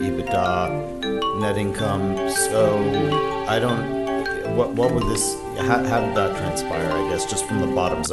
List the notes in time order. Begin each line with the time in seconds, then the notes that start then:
Already playing: A#3 C4 F4 G4
0.08 F4 C5
0.27 A#3 F4 F5
0.46 F4 G4 F6
0.65 D3 F4 D5
0.84 C4
1.02 G3 C#4 E4 G4 A4
1.22 G4 A4 C#6
1.41 G4 A5
1.60 G4
1.79 C#3 C#4 G4
1.98 G4 E5
2.17 C#4 G4 G5
2.36 G4 A4 G6
2.55 E3 G4 E5
2.74 C#4 G4
2.93 G3 E4 G4 A4
3.12 G4 A4 C#6
3.31 G4 A5
3.51 G4
3.69 C#3 C#4 G4
3.88 G4 E5
4.07 C#4 G4 G5
4.26 G4 A4 G6
4.45 E3 G4 E5
4.64 C#4
4.82 E3 D4 G4 A#4
5.01 G4 C6
5.21 E4 G4 G5
5.40 G4
5.59 C3 C4 G4
5.78 G4 C5
5.97 A#3 G4 E5
6.15 G4 E6
6.34 D3 E4 G4 D5
6.53 C4 G4
6.73 E3 D4 G4 A#4
6.91 G4 C6
7.10 E4 G4 G5
7.30 G4
7.49 C3 C4 G4
7.68 G4 C5
7.87 A#3 G4 E5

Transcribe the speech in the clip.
EBITDA, net income. So I don't, what, what would this, how, how did that transpire, I guess, just from the bottoms